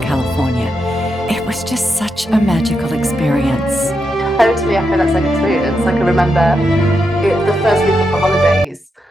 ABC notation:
X:1
M:4/4
L:1/16
Q:1/4=112
K:F
V:1 name="Violin section"
e4 f8- f2 z2 | [K:Dm] d f d f d f d f ^c e c e c e c e | f d f d f d f d f d f d f d f d | B d B d B d B d ^f d f d f d f d |]
V:2 name="Violin section"
[Ac]12- [Ac]2 z2 | [K:Dm] A2 B4 c2 ^c4 g4 | f2 e4 d2 c2 B4 A2 | e2 f4 g2 a4 d'4 |]
V:3 name="Cello section"
F,,12- F,,2 z2 | [K:Dm] A,2 B,4 C2 ^C4 G4 | F2 E4 D2 C2 B,4 A,2 | E2 F4 G2 A4 d4 |]
V:4 name="Viola section"
A,12- A,2 z2 | [K:Dm] A,2 B,4 C2 ^C4 G4 | F2 E4 D2 C2 B,4 A,2 | E2 F4 G2 A4 d4 |]
V:5 name="Double bass section" clef=bass
F,,,12- F,,,2 z2 | [K:Dm] D,,4 D,,4 ^C,,4 C,,4 | D,,4 D,,4 D,,4 D,,4 | G,,,4 G,,,4 ^F,,,4 F,,,4 |]